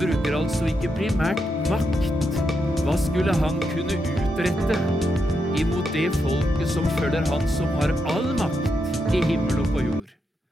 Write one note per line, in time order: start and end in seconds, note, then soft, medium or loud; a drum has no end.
0.00 0.09 A3 medium
0.00 1.91 A3 medium
0.00 0.11 D4 medium
0.00 1.91 D4 medium
0.00 0.13 E4 medium
0.00 1.25 E5 loud
0.09 0.46 A#1 loud
0.09 1.20 A3 loud
0.09 1.20 D4 medium
0.09 1.21 E4 medium
0.09 kick medium
0.09 mid tom medium
0.09 low conga loud
0.09 shaker soft
0.14 1.22 C5 loud
0.25 cross-stick loud
0.25 shaker soft
0.40 high conga medium
0.53 0.73 A#1 loud
0.53 closed hi-hat medium
0.53 mid tom medium
0.53 shaker medium
0.68 kick loud
0.68 shaker soft
0.81 0.91 A#1 medium
0.81 high conga loud
0.81 shaker soft
0.96 mid tom medium
1.09 1.19 D2 medium
1.09 kick loud
1.09 cross-stick soft
1.09 closed hi-hat medium
1.09 low conga medium
1.09 shaker medium
1.23 1.61 A3 medium
1.23 1.62 D4 medium
1.23 1.62 E4 medium
1.23 1.62 E5 medium
1.23 high conga medium
1.23 shaker soft
1.37 cross-stick medium
1.37 mid tom medium
1.37 shaker soft
1.64 2.29 D2 medium
1.64 1.89 A3 medium
1.64 1.89 D4 medium
1.64 1.90 E4 medium
1.64 1.90 C5 medium
1.64 closed hi-hat medium
1.64 shaker medium
1.79 mid tom medium
1.79 high conga loud
1.79 shaker soft
1.91 4.15 D3 medium
1.91 2.31 F3 medium
1.91 4.15 F3 medium
1.91 4.15 C4 medium
1.91 2.32 D4 medium
1.91 2.32 E4 medium
1.91 4.15 E4 medium
1.91 2.33 C5 medium
1.91 10.00 D5 medium
1.91 10.00 D6 medium
1.91 kick loud
1.91 mid tom medium
1.91 shaker soft
2.21 closed hi-hat medium
2.21 high conga loud
2.21 low conga medium
2.21 shaker medium
2.33 2.71 D2 loud
2.33 3.29 F3 medium
2.33 3.29 D4 medium
2.33 3.30 E4 medium
2.33 mid tom medium
2.33 low conga medium
2.33 shaker soft
2.38 3.31 E5 loud
2.49 cross-stick medium
2.49 shaker soft
2.64 high conga medium
2.77 3.27 D2 loud
2.77 closed hi-hat medium
2.77 mid tom medium
2.77 shaker medium
2.92 kick loud
2.92 shaker soft
3.04 high conga medium
3.04 shaker soft
3.20 mid tom medium
3.32 3.43 D2 medium
3.32 3.43 F3 medium
3.32 3.43 D4 medium
3.32 3.43 E4 medium
3.32 3.44 C5 medium
3.32 kick loud
3.32 closed hi-hat medium
3.32 low conga medium
3.32 shaker medium
3.47 high conga medium
3.47 shaker soft
3.62 cross-stick medium
3.62 mid tom medium
3.62 shaker soft
3.89 3.99 F2 medium
3.89 closed hi-hat medium
3.89 shaker medium
4.04 mid tom medium
4.04 high conga medium
4.04 shaker soft
4.16 6.39 F3 medium
4.16 4.56 A3 medium
4.16 6.39 D4 medium
4.16 4.56 F4 medium
4.16 6.39 G4 medium
4.16 4.57 G4 medium
4.16 6.39 A4 medium
4.16 4.57 G5 loud
4.16 kick loud
4.16 shaker soft
4.45 closed hi-hat medium
4.45 mid tom medium
4.45 high conga medium
4.45 low conga medium
4.45 shaker medium
4.58 4.95 F2 loud
4.58 6.37 A3 loud
4.58 6.38 F4 loud
4.58 6.39 G4 medium
4.58 kick medium
4.58 low conga medium
4.58 shaker soft
4.63 6.40 D5 loud
4.74 cross-stick medium
4.74 shaker soft
4.88 mid tom medium
4.88 high conga medium
5.02 5.21 F2 loud
5.02 closed hi-hat medium
5.02 shaker medium
5.16 kick loud
5.16 shaker soft
5.28 5.40 F2 medium
5.28 mid tom medium
5.28 high conga medium
5.28 shaker soft
5.57 5.68 A2 medium
5.57 kick loud
5.57 cross-stick soft
5.57 closed hi-hat medium
5.57 low conga medium
5.57 shaker medium
5.72 mid tom medium
5.72 high conga medium
5.72 shaker soft
5.86 cross-stick medium
5.86 shaker soft
6.13 6.77 D2 loud
6.13 closed hi-hat medium
6.13 mid tom medium
6.13 shaker medium
6.28 high conga medium
6.28 shaker soft
6.41 8.63 D3 medium
6.41 6.80 F3 medium
6.41 8.64 F3 medium
6.41 8.63 C4 medium
6.41 6.81 D4 medium
6.41 8.63 E4 medium
6.41 6.81 E4 medium
6.41 6.82 C5 medium
6.41 kick loud
6.41 shaker soft
6.56 mid tom medium
6.69 closed hi-hat loud
6.69 high conga medium
6.69 low conga medium
6.69 shaker medium
6.82 7.19 D2 loud
6.82 7.77 F3 medium
6.82 7.78 D4 medium
6.82 7.79 E4 medium
6.82 low conga medium
6.82 shaker soft
6.87 7.80 E5 loud
6.98 cross-stick medium
6.98 mid tom medium
6.98 shaker soft
7.12 high conga medium
7.25 7.75 D2 loud
7.25 closed hi-hat medium
7.25 shaker medium
7.40 kick loud
7.40 mid tom medium
7.40 shaker soft
7.53 high conga medium
7.53 shaker soft
7.80 7.92 D2 medium
7.80 7.91 F3 medium
7.80 7.92 D4 medium
7.80 7.92 E4 medium
7.80 7.93 C5 medium
7.80 kick loud
7.80 closed hi-hat medium
7.80 mid tom medium
7.80 low conga medium
7.80 shaker medium
7.96 high conga medium
7.96 shaker soft
8.09 cross-stick medium
8.09 shaker soft
8.24 mid tom medium
8.38 8.48 F2 medium
8.38 closed hi-hat loud
8.38 shaker medium
8.52 high conga medium
8.52 shaker soft
8.64 9.04 A3 medium
8.64 10.00 A3 medium
8.64 9.05 D4 medium
8.64 10.00 D4 medium
8.64 9.05 E4 medium
8.64 9.06 E5 loud
8.64 kick loud
8.64 mid tom medium
8.64 shaker soft
8.93 closed hi-hat loud
8.93 high conga medium
8.93 low conga medium
8.93 shaker medium
9.06 9.43 A#1 loud
9.06 10.00 A3 loud
9.06 10.00 D4 medium
9.06 10.00 E4 medium
9.06 kick medium
9.06 mid tom medium
9.06 low conga loud
9.06 shaker soft
9.11 10.00 C5 loud
9.22 cross-stick loud
9.22 shaker soft
9.37 high conga medium
9.50 9.70 A#1 loud
9.50 closed hi-hat medium
9.50 mid tom medium
9.50 shaker medium
9.65 kick loud
9.65 shaker soft
9.78 9.88 A#1 medium
9.78 high conga medium
9.78 shaker soft
9.93 mid tom medium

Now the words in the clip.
bruker altså ikke primært makt. Hva skulle han kunne utrette imot det folket som følger han som har all makt i himmel og på jord?